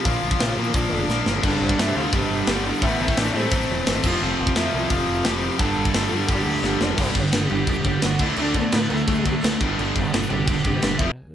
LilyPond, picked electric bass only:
\new Staff \with { instrumentName = "Picked electric bass" } { \clef bass \time 4/4 \key f \lydian \tempo 4 = 173 bes,,8 bes,,8 bes,,8 bes,8 bes,,8 f,,8 bes,,8 g,,8 | g,,8 g,,8 g,8 d,8 g,,8 g,,8 g,,4 | a,,8 a,,8 a,,8 a,8 a,,8 e,,8 g,,8 f,,8 | f,,8 f,,8 f,8 c,8 f,,8 f,,8 f,,4 |
g,,8 g,,8 g,,8 g,8 g,,8 d,8 g,,8 f,,8 | \key g \major g,,8 g,,8 g,,8 g,,8 e,,8 g,,8 g,,8 d,8 | d,4 a,8 d,8 d,4 d,8 g,,8 | g,,8 g,,8 g,,8 g,,8 e,,8 g,,8 g,,8 f,,8 | }